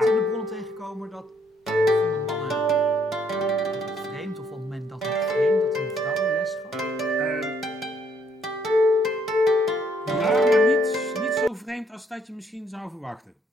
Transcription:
Already playing: F3 F4 A4 C5
0.07 G4
1.66 A2 A4
1.87 G4
2.29 F4
2.50 D4
2.69 D4
3.12 F4
3.29 G3 G4
3.41 G4
3.49 G4
3.58 G4
3.65 G4
3.73 G4
3.81 G4
3.88 G4
3.97 G4
4.04 G4
5.01 G3 G4
5.08 G5 A5
5.15 F5
5.22 D5
5.28 A4 C5
5.75 C5
5.96 D5
6.16 D5
6.72 C3
6.79 C5
6.99 D5
7.42 F5
7.63 G5
7.82 G5
8.44 G4
8.65 A4
9.05 C5
9.28 A4
9.47 G4
9.68 F4
10.07 G3 F4
10.20 G3 A3
10.25 C4 D4
10.34 F4 G4
10.42 A4
10.47 C5
10.52 D5
10.94 C5
11.16 D5
11.37 C5

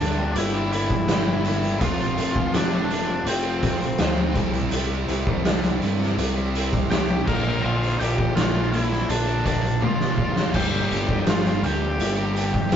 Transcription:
Already playing: G2 D3 D4 D5
0.00 D2 G2 D3 G3 A#3 D4 G4, closed hi-hat
0.17 G3 A#3 D4 G4, muted distorted electric guitar stroke
0.35 G1 G3 A#3 D4 E4 G4 E5, closed hi-hat
0.53 G3 A#3 D4 G4
0.72 G3 A#3 D4 E4 G4 E5, closed hi-hat
0.90 muted distorted electric guitar stroke, kick, closed hi-hat
1.06 G1 G2 D3 G3 A#3 D4 G4, snare, closed hi-hat
1.25 G3 A#3 D4 G4
1.42 G3 A#3 D4 G4, closed hi-hat
1.61 G3 A#3 D4 G4, closed hi-hat
1.78 F1 F2 C3 F3 A3 C4 F4, kick, closed hi-hat
1.84 F5
2.00 closed hi-hat
2.15 F1 F3 A3 C4 F4, closed hi-hat
2.36 kick
2.51 F1 F2 C3 F3 A3 C4 D4 F4, snare, closed hi-hat
2.56 D5
2.71 F3 A3 C4 F4
2.89 F2 C3 F3 A3 C4 F4, muted overdriven electric guitar stroke, closed hi-hat
3.06 F3 A3 C4 F4, muted distorted electric guitar stroke
3.25 F1 F3 A3 C4 F4, closed hi-hat
3.29 C5
3.43 F3 A3 C4 F4
3.62 F1 F3 A3 C4 F4, kick, closed hi-hat
3.81 muted distorted electric guitar stroke, closed hi-hat
3.98 D2 F2 C3 F3 A3 C4 F4, snare, closed hi-hat
4.17 F3 A3 C4 F4
4.35 C2 C3 G3 C4 E4, kick, closed hi-hat
4.53 G3 C4 E4, closed hi-hat
4.70 C2 C3 G3 C4 E4, closed hi-hat
5.08 C2 C3 G3 C4 E4, closed hi-hat
5.27 kick
5.44 C2 C3 G3 C4 E4, snare, closed hi-hat
5.62 G3 C4 E4, closed hi-hat
5.80 G2 C3 G3 C4 E4, muted overdriven electric guitar stroke, closed hi-hat
5.99 G3 C4 E4, muted distorted electric guitar stroke, snare
6.17 C2 C3 G3 C4 E4, closed hi-hat
6.36 G3 C4 E4
6.54 C3 G3 C4 E4, closed hi-hat
6.72 muted distorted electric guitar stroke, kick, closed hi-hat
6.90 C2 C3 G3 C4 E4 G4 G5, snare, closed hi-hat
7.08 G3 C4 E4
7.26 A#1 A#2 D3 F3 A#3 D4 A#4 A#5, kick, crash
7.44 F3 A#3 D4
7.62 A#1 A#2 D3 F3 A#3 D4 F4 F5
7.83 closed hi-hat
7.98 A#1 D3 F3 A#3 D4 G4 G5, closed hi-hat
8.18 kick
8.35 A#1 A#2 D3 F3 A#3 D4 F4 F5, snare, closed hi-hat
8.54 F3 A#3 D4
8.71 D3 F3 A#3 D4 E4 E5, muted overdriven electric guitar stroke, closed hi-hat
8.91 F3 A#3 D4, muted distorted electric guitar stroke, snare
9.08 A#1 D3 F3 A#3 D4 D5, closed hi-hat
9.27 F3 A#3 D4
9.45 A#1 A#2 D3 F3 A#3 D4 D5, kick, closed hi-hat
9.63 muted distorted electric guitar stroke, closed hi-hat
9.81 F1 A#2 D3 F3 A#3 D4 F4 F5, high tom
10.00 F3 A#3 D4, snare
10.18 D3 F3 A#3, kick
10.22 D4
10.36 F3 A#3 D4, snare
10.54 G1 G2 D3 G3 A#3 D4 G4 G5, kick, crash
10.90 G1 D3 G3 A#3 D4, closed hi-hat
11.09 kick
11.26 G1 G2 D3 G3 A#3 D4 F4 F5, snare, closed hi-hat
11.46 G3 A#3 D4, closed hi-hat
11.62 D2 G2 D3 G3 A#3 D4 G4 G5, muted overdriven electric guitar stroke, closed hi-hat
11.80 A#3 D4, muted distorted electric guitar stroke
11.84 G3
11.99 G1 D3 G3 A#3 D4, closed hi-hat
12.17 G3 A#3 D4
12.33 D3 G3 A#3 D4, closed hi-hat
12.52 muted distorted electric guitar stroke, kick, closed hi-hat
12.71 G1 G2 D3 G3 A#3 D4, snare, closed hi-hat

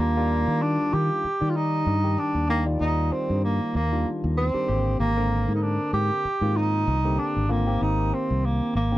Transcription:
0.00 D#2 D#3 G3 A#3 D4 F4
0.17 D#3 G3 D4 F4
0.47 D#3
0.62 D4
0.93 D#3 G4
1.24 muted fretless electric bass stroke
1.41 D#3 G3 G4 D5
1.50 F4
1.56 D#4
1.86 G2
2.04 D#3 G3 D4 G4
2.19 D4
2.34 D#2
2.49 D#3 G3 A#3 D4 G4
2.66 D#3 G3 F4 D5
2.81 D#2 D#4
3.12 C4
3.30 G2
3.45 A#3
3.75 D#2 A#3
3.92 D#3 G3 D4 F4
4.24 D#2
4.37 C4
4.54 D#3 G3 D4 G4, muted fretless electric bass stroke
4.68 G#1 D3 A#3 C4 G4
5.00 G#1 A#3
5.17 D3 A#3 C4 A#4
5.48 G#2
5.55 D#4
5.62 D4
5.93 G#2 G4
6.25 muted fretless electric bass stroke
6.41 G#2 D#3 A#3 C4 F4
6.57 D#4
6.87 C2
7.05 D3 A#3 C4 G4
7.19 D4
7.36 G#1
7.49 D3 A#3 C4 F4
7.67 D#3 A#3 C4 G4
7.81 G#1 D#4
8.14 C4
8.30 C2
8.45 A#3
8.75 G#1 A#3
8.92 D3 A#3 C4 G4

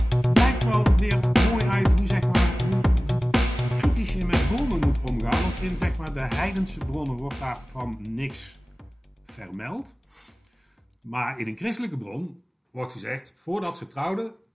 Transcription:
0.12 B2, closed hi-hat
0.24 B2, closed hi-hat
0.36 B1, kick, snare, closed hi-hat
0.49 closed hi-hat
0.61 B2, closed hi-hat
0.74 B2, closed hi-hat
0.86 B1, kick, closed hi-hat
0.99 closed hi-hat
1.11 B2, closed hi-hat
1.23 B2, closed hi-hat
1.36 B1, kick, snare, closed hi-hat
1.48 closed hi-hat
1.60 B2, closed hi-hat
1.73 B2, closed hi-hat
1.85 B1, kick, closed hi-hat
1.98 closed hi-hat
2.10 B2, closed hi-hat
2.22 B2, closed hi-hat
2.35 B1, kick, snare, closed hi-hat
2.47 closed hi-hat
2.60 B2, closed hi-hat
2.72 B2, closed hi-hat
2.84 B1, kick, closed hi-hat
2.97 closed hi-hat
3.09 B2, closed hi-hat
3.22 B2, closed hi-hat
3.34 B1, kick, snare, closed hi-hat
3.47 closed hi-hat
3.59 B2, closed hi-hat
3.71 B2, closed hi-hat
3.83 E2, kick, closed hi-hat
3.96 closed hi-hat
4.08 E1, closed hi-hat
4.21 E1, closed hi-hat
4.33 E2, kick, snare, closed hi-hat
4.46 closed hi-hat
4.58 E1, closed hi-hat
4.70 E1, closed hi-hat
4.83 E2, kick, closed hi-hat
4.95 closed hi-hat
5.07 E1, closed hi-hat
5.20 E1, closed hi-hat
5.32 E2, kick, snare, closed hi-hat
5.45 closed hi-hat
5.57 E1, closed hi-hat
5.69 E1, closed hi-hat
5.82 E2, kick, closed hi-hat
5.94 closed hi-hat
6.07 E1, closed hi-hat
6.19 E1, closed hi-hat
6.31 E2, kick, snare, closed hi-hat
6.44 closed hi-hat
6.56 E1, closed hi-hat
6.69 E1, closed hi-hat
6.81 E2, kick, closed hi-hat
6.94 closed hi-hat
7.06 E1, closed hi-hat
7.18 E1, closed hi-hat
7.31 E2, kick, snare, closed hi-hat
7.43 closed hi-hat
7.55 E1, closed hi-hat
7.68 E1, closed hi-hat
7.80 G2, kick, closed hi-hat
7.93 closed hi-hat
8.05 G1, closed hi-hat
8.17 G1, closed hi-hat
8.30 G2, kick, snare, closed hi-hat
8.42 closed hi-hat
8.55 G1, closed hi-hat
8.67 G1, closed hi-hat
8.79 G2, kick, closed hi-hat
8.92 closed hi-hat
9.04 G1, closed hi-hat
9.17 G1, closed hi-hat
9.29 G2, kick, snare, closed hi-hat
9.41 closed hi-hat
9.54 G1, closed hi-hat
9.66 G1, closed hi-hat
9.78 G2, kick, closed hi-hat
9.91 closed hi-hat
10.03 G1, closed hi-hat
10.16 G1, closed hi-hat
10.28 G2, kick, snare, closed hi-hat
10.41 closed hi-hat
10.53 G1, snare, closed hi-hat
10.65 G1, closed hi-hat
10.78 G2, kick, closed hi-hat
10.90 closed hi-hat
11.02 G1, closed hi-hat
11.15 G1, closed hi-hat
11.27 G2, kick, snare, closed hi-hat
11.40 closed hi-hat
11.52 G1, closed hi-hat
11.64 G1, closed hi-hat

